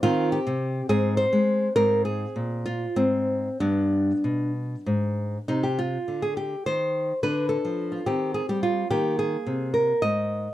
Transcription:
0.03 D#3 C4 F4
0.32 G4
0.47 C3
0.89 G#2 C4 G#4
1.17 C5
1.33 G#3
1.76 G#2 C4 A#4
2.05 G#4
2.36 A#2
2.66 F4
2.96 G#2 C4
3.60 G2 B3 D4
4.24 B2
4.86 G#2
5.48 C3 D#4
5.63 G4
5.79 F4
6.08 D3
6.22 G#4
6.37 G4
6.66 D#3 C5
7.23 D3 D4 B4
7.49 A4
7.65 F3
7.92 F4
8.06 D#3 C4 G4
8.34 G#4
8.49 G3 G4
8.63 F4
8.90 D#3 A#3 G4
9.19 G#4
9.46 C3
9.74 A#4
10.02 G#2 D#5

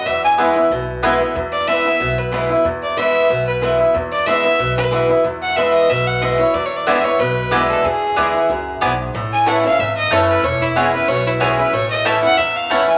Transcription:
0.06 E2 E5
0.24 G#5
0.38 E3 G#3 B3 E4 B4 G#5
0.56 B3 E4
0.70 B1 B2
1.03 E3 G#3 B3 E4 B4 G#5
1.20 B3 E4
1.35 E2
1.52 D5
1.68 E3 G#3 B3 E4 E5
1.85 B3 E4
2.00 B1 B2
2.18 B4
2.32 E3 G#3 B3 E4
2.50 B3 E4
2.65 E2
2.83 D5
2.97 E3 G#3 B3 E4 E5
3.30 B1 B2
3.47 B4
3.62 E3 G#3 B3 E4
3.79 B3 E4
3.94 E2
4.12 D5
4.26 E3 G#3 B3 E4 E5
4.44 B3 E4
4.59 B1 B2
4.77 B4
4.91 E3 G#3 B3 E4
5.09 B3 E4
5.24 E2
5.42 F#5
5.57 E3 G#3 B3 E4 E5
5.74 D#5
5.89 B1 B2 E5
6.07 F#5
6.21 E3 G#3 B3 E4 D#5
6.39 B3 E4 C#5
6.54 E2 D5
6.66 C#5
6.76 D5
6.87 D3 G#3 B3 E4 D5 E5 G#5
7.04 B3 E4 C#5
7.19 B1 B2 B4
7.51 D3 G#3 B3 E4 D5 G#5
7.69 A4
7.84 E2 G#4
8.16 D2 D3 G#3 B3 E4 D5 G#5
8.34 B3 E4
8.49 C#2 F#2
8.81 B1 G#2 B3 E4 D5 G#5
9.14 A1 A2
9.32 G#5
9.46 E3 A3 C#4 E4 C#5 F#5 A5
9.64 C#4 E4 F5
9.79 G#1 E2 E5
9.97 D#5
10.10 F#1 E3 A3 C#4 E4 C#5 A5
10.29 B4
10.43 E1 E2 C#5
10.62 E4
10.76 E3 G#3 B3 C#4 E4 G#4 C#5 G#5
10.93 C#4 E4 B4
11.08 B1 B2 C#5
11.27 E4
11.40 E3 G#3 B3 C#4 E4 G#4 C#5 G#5
11.58 C#4 E4 B4
11.73 A1 A2 C#5
11.91 D#5
12.05 E3 A3 C#4 E4 C#5 E5 A5
12.23 C#4 E4 F#5
12.37 E2 E5
12.56 F5
12.70 E3 A3 C#4 E4 C#5 F#5 A5
12.87 C#4 E4 G#5

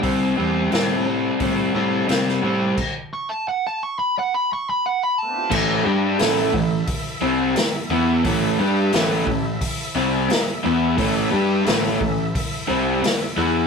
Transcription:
0.02 C2 C3 G3 C4, kick, open hi-hat
0.37 E2 C3 G3 C4
0.71 A2 C3 G3 C4, snare, open hi-hat
1.06 C3 G3 C4
1.40 A2 C3 G3 C4, kick, open hi-hat
1.74 A2 C3 G3 C4
2.07 C3 G3 C4, snare, open hi-hat
2.28 snare
2.42 A2 C3 G3 C4
2.77 kick, crash
3.13 C#6
3.29 A5
3.48 F#5
3.67 A5
3.83 C#6
3.99 B5
4.19 F#5
4.34 B5
4.53 C#6
4.70 B5
4.86 F#5
5.03 B5
5.18 A5
5.22 A3 B3
5.28 C4 D4
5.34 E4 F4
5.38 G4 A4
5.44 B4 C5
5.50 A1 A2 E3 A3 E4 A4 D5 E5, kick, crash
5.84 G2 G3 D4 G4
6.19 A1 A2 E3 A3, snare, open hi-hat
6.53 A1 A2 E3, kick
6.87 kick, open hi-hat
7.21 C2 C3 G3 C4
7.56 muted picked electric bass stroke, muted overdriven electric guitar stroke, snare, open hi-hat
7.90 E2 E3 B3 E4
8.24 A1 A2 E3 A3 E4 A4 E5, kick, open hi-hat
8.59 G2 G3 D4 G4
8.92 A1 A2 E3 A3, snare, open hi-hat
9.26 A1 A2 E3, kick
9.61 kick, open hi-hat
9.95 C2 C3 G3 C4
10.30 muted overdriven electric guitar stroke, muted picked electric bass stroke, snare, open hi-hat
10.63 E2 E3 B3 E4
10.97 A1 A2 E3 A3 E4 A4 E5, kick, open hi-hat
11.31 G2 G3 D4 G4
11.64 A1 A2 E3 A3, snare, open hi-hat
11.99 A1 A2 E3, kick
12.35 kick, open hi-hat
12.68 C2 C3 G3 C4
13.03 muted overdriven electric guitar stroke, muted picked electric bass stroke, snare, open hi-hat
13.37 E2 E3 B3 E4

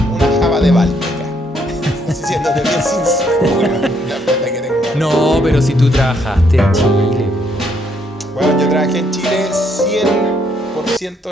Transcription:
Already playing: A3 C4 D#4 F4 G4
0.00 A2
0.19 G#2 G#3 A#3 C#4 F4 G#4, brush sweep, snare
0.41 C#3
0.61 F3
0.83 D#3
1.01 snare
1.55 D#4 F4, snare
1.82 brush sweep, snare
2.23 G#5
2.45 F5
2.64 D#5, snare
2.86 C#5
3.06 C5
3.19 snare
3.27 A#4
3.41 G3 A#3
3.46 C#4 F4, brush sweep, snare
3.52 G4
4.27 C5, snare
4.69 A#4
4.83 snare
5.10 G#3 A#3 C4 E4 G4, brush sweep, snare
5.32 C#3
5.51 C3
5.73 B2
5.93 A#2, snare
6.16 C#2
6.36 E2
6.58 G2
6.72 G#3 C4
6.77 G#2 D#4 F4, brush sweep, snare
6.83 G4
7.60 snare
8.40 F#3 C4 D4 D#4, brush sweep, snare
8.46 A4
9.23 D#5, snare
9.52 D5
9.79 C5
10.02 G3 A#3 C#4 F4, brush sweep, snare
10.07 A4
10.86 A#4, snare

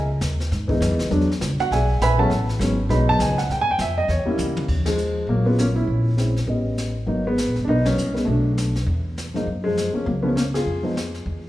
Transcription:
Already playing: C#2
0.21 D#2, snare, hi-hat pedal
0.40 snare
0.51 G#2, brush sweep, snare
0.68 E3 G#3 B3 D#4, kick
0.81 F#2, snare, hi-hat pedal
0.90 E2
0.99 C#2, snare
1.10 E2 F#3 G#3 B3 D4, brush sweep, snare
1.21 snare
1.31 snare
1.41 C#2, snare, hi-hat pedal
1.59 F#4 F#5, muted upright bass stroke, snare
1.71 B1 G#4 D5 E5 G#5, brush sweep, snare
2.00 A#1 B4 E5 G#5 B5, snare, hi-hat pedal
2.18 F#3 G#3 B3 C#4 A4 E5 F#5 A5
2.30 A1, brush sweep, snare
2.49 snare
2.59 G#1 F#3 G#3 B3 C#4, snare, hi-hat pedal
2.89 B1 F#3 G#3 B3 D#4 B5, brush sweep, snare
3.09 A5
3.19 C#2 G#5, snare, hi-hat pedal
3.38 F#5, snare
3.49 D#2 G5, brush sweep, snare
3.61 G#5
3.71 G5
3.79 F2 E5, snare, hi-hat pedal
3.98 D#5
4.08 E2 C#5, brush sweep, snare
4.25 G3 A#3 C#4 E4, muted upright bass stroke
4.38 C#2, hi-hat pedal, high tom
4.57 high tom
4.68 D#2, brush sweep, kick, crash
4.86 F3 G#3, snare, ride
4.98 hi-hat pedal
5.27 A#1 F#3 A#3, brush sweep
5.46 F#3 G#3 A#3 B3 C#4 F4
5.58 A#3 C#4, snare, hi-hat pedal
5.76 C#4 E4
5.87 A#1, brush sweep
6.17 G#3 C4 C#4 E4, snare, hi-hat pedal
6.36 snare
6.47 A1 G3 B3 C#4 D#5, brush sweep
6.78 snare, hi-hat pedal
7.06 G#1 F#3 A#3 B3 D#4, brush sweep
7.27 G#3 B3
7.38 snare, hi-hat pedal
7.47 A#1
7.56 G1, snare
7.64 B1 D4, brush sweep
7.69 B3 D#4
7.85 F#3 A#3 B3 C#4, snare, ride
7.97 C2, hi-hat pedal
8.14 G#3 B3, snare
8.25 B1 F#3 A3 C#4, brush sweep
8.29 D4
8.57 snare, hi-hat pedal
8.76 snare
8.86 E2, brush sweep
9.18 snare, hi-hat pedal
9.34 F3 G#3 A#3 D#4, snare
9.46 F#2, brush sweep
9.64 F3 G#3
9.77 snare, hi-hat pedal
9.93 F3 G#3 A#3 C#4, muted upright bass stroke
10.06 C#2 F#3 A#3, brush sweep
10.23 F3 G#3 A#3 B3 C#4
10.36 A#3 C#4, snare, hi-hat pedal
10.54 F4 G#4, snare, ride
10.66 F2, brush sweep
10.83 F3 G#3 B3 D#4
10.97 snare, hi-hat pedal
11.14 snare
11.26 E2, brush sweep

